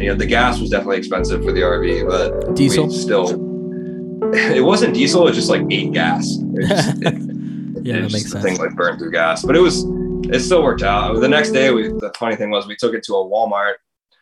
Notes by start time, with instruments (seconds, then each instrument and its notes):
Already playing: sub bass G1, tine electric piano G3 A3 B3 D4 F#4
0.32 sub bass F#1
1.18 sub bass G1, tine electric piano A4
1.46 tine electric piano G4
1.62 sub bass F#1, tine electric piano A4
1.89 tine electric piano B4
2.05 sub bass E1, tine electric piano C#5
2.33 tine electric piano D5
2.48 tine electric piano E3 F#3 B3 F#4
4.22 tine electric piano A3 A4
4.66 tine electric piano F#3 F#4
5.09 tine electric piano E3 E4
5.52 tine electric piano D3 D4
5.96 tine electric piano F#3 A3 B3
9.44 sub bass D1, tine electric piano E3 F#3 B3 F#4
10.75 sub bass F#1
11.18 tine electric piano A3 A4
11.88 sub bass D1